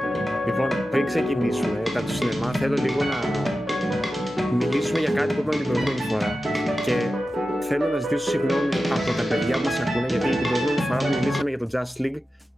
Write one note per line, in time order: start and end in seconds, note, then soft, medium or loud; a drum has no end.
0.03 0.10 D4 medium
0.03 0.10 F#4 medium
0.03 0.10 B4 medium
0.03 0.10 C#5 medium
0.12 0.33 A1 loud
0.12 0.63 D4 medium
0.12 0.63 F#4 medium
0.12 0.63 B4 medium
0.12 0.19 C#5 medium
0.21 0.27 C#5 medium
0.27 0.33 C#5 medium
0.27 cowbell medium
0.34 0.41 C#5 medium
0.42 0.48 C#5 medium
0.49 0.67 B1 medium
0.49 0.56 C#5 medium
0.57 0.64 C#5 medium
0.71 0.90 B1 medium
0.71 0.95 B4 medium
0.71 cowbell loud
0.93 1.16 E1 medium
0.93 1.01 B3 medium
0.93 1.01 E4 medium
0.93 1.01 G#4 medium
0.93 1.17 C#5 medium
1.06 1.27 B3 medium
1.06 1.27 E4 medium
1.06 1.27 F#4 medium
1.17 1.39 F#1 medium
1.17 1.24 F#4 medium
1.17 cowbell medium
1.25 1.32 F#4 medium
1.33 1.38 F#4 medium
1.40 1.61 G#1 medium
1.40 1.63 B3 medium
1.40 1.63 E4 medium
1.40 1.47 F#4 medium
1.40 1.64 G#4 medium
1.49 1.54 F#4 medium
1.55 1.61 F#4 medium
1.62 1.90 A1 medium
1.62 1.70 F#4 medium
1.62 kick loud
1.62 closed hi-hat medium
1.62 cowbell loud
1.72 1.79 F#4 soft
1.86 1.94 C#4 medium
1.86 1.94 E4 medium
1.86 1.94 A4 medium
1.86 cross-stick medium
1.86 closed hi-hat medium
1.98 2.16 F#1 medium
1.98 2.46 C#4 medium
1.98 2.47 E4 medium
1.98 2.47 A4 medium
1.98 closed hi-hat medium
2.09 kick medium
2.09 closed hi-hat medium
2.09 cowbell medium
2.22 cross-stick medium
2.32 2.50 C#2 medium
2.32 closed hi-hat medium
2.44 closed hi-hat medium
2.54 2.73 D2 medium
2.54 kick loud
2.54 closed hi-hat medium
2.54 cowbell medium
2.77 3.14 A1 medium
2.77 2.85 D4 medium
2.77 2.85 F#4 medium
2.77 2.85 A4 medium
2.77 closed hi-hat medium
2.88 3.10 D4 medium
2.88 3.10 F#4 medium
2.88 3.10 A4 medium
2.88 cross-stick medium
2.88 closed hi-hat medium
3.00 3.25 F#5 loud
3.00 kick medium
3.00 closed hi-hat medium
3.00 cowbell medium
3.12 cross-stick medium
3.23 3.42 C#2 loud
3.23 3.46 D4 medium
3.23 3.47 F#4 medium
3.23 3.47 A4 medium
3.23 3.47 E5 medium
3.23 closed hi-hat medium
3.35 closed hi-hat medium
3.45 3.74 B1 loud
3.45 3.69 D5 medium
3.45 kick loud
3.45 closed hi-hat medium
3.45 cowbell loud
3.67 3.77 D4 medium
3.67 3.77 F#4 medium
3.67 3.77 B4 medium
3.67 3.92 C#5 loud
3.67 cross-stick medium
3.67 closed hi-hat medium
3.81 4.00 A1 medium
3.81 4.30 D4 medium
3.81 4.30 F#4 medium
3.81 4.30 B4 medium
3.81 closed hi-hat medium
3.90 4.13 B4 loud
3.90 kick medium
3.90 closed hi-hat medium
3.90 cowbell medium
4.04 cross-stick loud
4.12 4.34 B1 medium
4.12 4.38 A4 medium
4.12 closed hi-hat medium
4.27 closed hi-hat medium
4.37 4.56 B1 medium
4.37 4.61 F#4 medium
4.37 kick loud
4.37 closed hi-hat medium
4.37 cowbell medium
4.60 4.97 B1 medium
4.60 4.69 B3 medium
4.60 4.69 E4 medium
4.60 4.69 G#4 medium
4.60 4.82 B4 medium
4.60 closed hi-hat medium
4.73 4.94 B3 medium
4.73 4.94 E4 medium
4.73 4.94 G#4 medium
4.73 cross-stick medium
4.73 closed hi-hat medium
4.84 kick medium
4.84 closed hi-hat medium
4.84 cowbell medium
4.95 cross-stick medium
5.07 5.25 G#1 loud
5.07 5.30 B3 medium
5.07 5.30 E4 medium
5.07 5.30 G#4 loud
5.07 closed hi-hat medium
5.19 closed hi-hat medium
5.30 5.57 A1 loud
5.30 kick loud
5.30 closed hi-hat medium
5.30 cowbell loud
5.52 5.60 C#4 medium
5.52 5.60 E4 medium
5.52 5.60 A4 medium
5.52 cross-stick medium
5.52 closed hi-hat medium
5.65 5.83 F#1 medium
5.65 6.13 C#4 medium
5.65 6.13 E4 medium
5.65 6.13 A4 medium
5.65 closed hi-hat medium
5.75 5.98 B5 loud
5.75 kick medium
5.75 closed hi-hat medium
5.75 cowbell medium
5.87 cross-stick medium
5.98 6.16 A1 medium
5.98 6.23 A5 loud
5.98 closed hi-hat medium
6.10 closed hi-hat medium
6.21 6.39 D2 medium
6.21 6.45 F#5 loud
6.21 kick loud
6.21 closed hi-hat medium
6.21 cowbell medium
6.43 6.80 A1 medium
6.43 6.52 D4 medium
6.43 6.52 F#4 medium
6.43 6.52 A4 medium
6.43 6.68 E5 loud
6.43 closed hi-hat medium
6.55 6.77 D4 medium
6.55 6.77 F#4 medium
6.55 6.77 A4 medium
6.55 cross-stick medium
6.55 closed hi-hat medium
6.66 6.91 D5 loud
6.66 kick medium
6.66 closed hi-hat medium
6.66 cowbell medium
6.78 cross-stick medium
6.89 7.08 C2 loud
6.89 7.13 D4 medium
6.89 7.12 F#4 medium
6.89 7.13 A4 medium
6.89 7.13 C#5 medium
6.89 closed hi-hat medium
7.01 closed hi-hat medium
7.13 7.37 B4 medium
7.34 7.43 D4 medium
7.34 7.43 F#4 medium
7.34 7.56 A4 medium
7.34 7.43 B4 medium
7.48 7.96 D4 medium
7.48 7.96 F#4 medium
7.48 7.96 A4 medium
7.81 8.05 D5 loud
8.04 8.26 B4 medium
8.27 8.34 E4 medium
8.27 8.35 G#4 medium
8.27 8.51 B4 loud
8.27 8.35 B4 medium
8.39 8.60 E4 medium
8.39 8.60 G#4 medium
8.39 8.60 B4 medium
8.49 8.92 C#5 loud
8.49 snare medium
8.72 8.96 E4 medium
8.72 8.96 G#4 medium
8.72 8.96 B4 medium
8.72 snare loud
8.85 snare medium
8.96 9.23 A1 loud
8.96 9.29 B4 medium
8.96 9.32 E5 medium
8.96 kick loud
8.96 closed hi-hat medium
8.96 crash loud
9.08 cross-stick medium
9.18 9.26 E4 medium
9.18 9.26 A4 medium
9.18 9.26 B4 medium
9.18 closed hi-hat medium
9.30 9.92 E2 medium
9.30 9.78 E4 medium
9.30 9.78 A4 medium
9.30 9.79 B4 medium
9.30 9.62 D5 medium
9.30 9.62 F#5 loud
9.30 closed hi-hat medium
9.42 kick medium
9.42 closed hi-hat medium
9.54 cross-stick medium
9.65 9.84 E5 medium
9.65 9.89 G#5 loud
9.65 closed hi-hat medium
9.77 closed hi-hat medium
9.86 10.19 E5 medium
9.86 10.23 A5 loud
9.86 kick loud
9.86 closed hi-hat medium
10.10 10.63 E2 medium
10.10 10.17 E4 medium
10.10 10.17 A4 medium
10.10 10.17 B4 medium
10.10 closed hi-hat medium
10.21 10.42 E4 medium
10.21 10.42 A4 medium
10.21 10.42 B4 medium
10.21 10.28 F#5 medium
10.21 10.30 A5 loud
10.21 closed hi-hat medium
10.31 10.37 A5 medium
10.31 kick medium
10.31 closed hi-hat medium
10.38 10.45 A5 loud
10.45 10.52 A5 medium
10.45 cross-stick medium
10.53 10.78 E4 medium
10.53 10.78 A4 medium
10.53 10.78 B4 medium
10.53 10.60 A5 loud
10.53 closed hi-hat loud
10.62 10.68 A5 medium
10.68 10.75 A5 medium
10.68 closed hi-hat medium
10.78 11.05 F#1 loud
10.78 10.99 C#5 medium
10.78 11.02 G#5 loud
10.78 kick loud
10.78 closed hi-hat medium
11.00 11.08 C#4 medium
11.00 11.08 F#4 medium
11.00 11.08 A4 medium
11.00 11.23 D5 medium
11.00 closed hi-hat loud
11.05 11.24 F#5 loud
11.12 11.42 C#2 loud
11.12 11.42 C#4 medium
11.12 11.42 F#4 medium
11.12 11.42 A4 medium
11.12 closed hi-hat medium
11.23 11.31 A4 medium
11.23 11.32 C#5 medium
11.23 kick medium
11.23 closed hi-hat medium
11.35 11.40 C#5 medium
11.35 cross-stick medium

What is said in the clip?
Λοιπόν, πριν ξεκινήσουμε τα του σινεμά, θέλω λίγο να μιλήσουμε για κάτι που είπαμε την προηγούμενη φορά. Και θέλω να ζητήσω συγγνώμη από τα παιδιά που μας ακούνε, γιατί την προηγούμενη φορά που μιλήσαμε για το Just League,